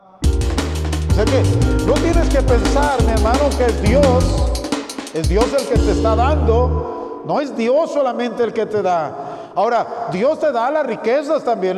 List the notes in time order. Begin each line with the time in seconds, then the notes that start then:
0.22 D#2 D4 F4 G4 A#4, kick, closed hi-hat
0.33 closed hi-hat
0.41 kick, snare, closed hi-hat
0.50 snare
0.58 snare, closed hi-hat
0.68 snare
0.75 closed hi-hat
0.85 snare
0.92 snare, closed hi-hat
1.02 closed hi-hat
1.09 G2 D4 F4 G4 A#4, kick, closed hi-hat
1.19 snare
1.27 snare, closed hi-hat
1.44 A#1, closed hi-hat, open hi-hat
1.53 closed hi-hat
1.60 G#1 C4 D#4 G4 A#4, kick, closed hi-hat
1.71 closed hi-hat
1.79 closed hi-hat
1.88 snare
1.96 snare, closed hi-hat
2.05 snare
2.13 G#1, closed hi-hat
2.22 snare
2.31 closed hi-hat
2.40 closed hi-hat
2.47 C4 D#4 G4 A#4, kick, snare, closed hi-hat
2.57 snare
2.65 snare, closed hi-hat
2.74 closed hi-hat
2.82 closed hi-hat, open hi-hat
2.91 snare, closed hi-hat
2.98 C#2 C4 D#4 F4 G#4, kick, closed hi-hat
3.08 closed hi-hat
3.17 kick, snare, closed hi-hat, tambourine
3.26 snare
3.34 snare, closed hi-hat
3.43 snare
3.51 closed hi-hat, tambourine
3.60 snare
3.68 snare, closed hi-hat
3.78 closed hi-hat
3.85 F2 C4 D#4 F4 G#4, kick, closed hi-hat, tambourine
3.95 snare
4.03 snare, closed hi-hat
4.20 G#1, closed hi-hat, open hi-hat, tambourine
4.29 closed hi-hat
4.38 kick, closed hi-hat
4.47 closed hi-hat
4.55 closed hi-hat, tambourine
4.64 snare, tambourine
4.72 snare, closed hi-hat
4.89 closed hi-hat, tambourine
4.98 snare
5.07 closed hi-hat
5.16 closed hi-hat
5.24 kick, closed hi-hat, tambourine
5.41 snare, closed hi-hat
5.58 open hi-hat, tambourine
5.67 closed hi-hat
5.73 D#2 D4 F4 G4, kick, crash
5.78 A#4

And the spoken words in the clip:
O sea que no tienes que pensar, mi hermano, que es Dios, es Dios el que te está dando, no es Dios solamente el que te da. Ahora, Dios te da las riquezas también.